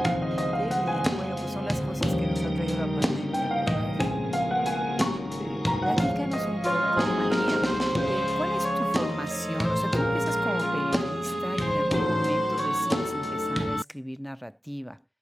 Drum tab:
CC |------------|------------|------------|------------|
HH |x-x-x-x-x-x-|x-x-x-x-x-x-|x-x-x-x-x-x-|x-x-x-------|
SD |------o-----|------o-----|------o-----|------o-oooo|
BD |o---------o-|o---------o-|o---------o-|o-----------|

CC |x-----------|------------|------------|
HH |--x-x-x-x-x-|x-x-x-x-x-x-|x-x-x-x-x-x-|
SD |------o-----|------o-o---|------o-----|
BD |o---------o-|o---------o-|o---------o-|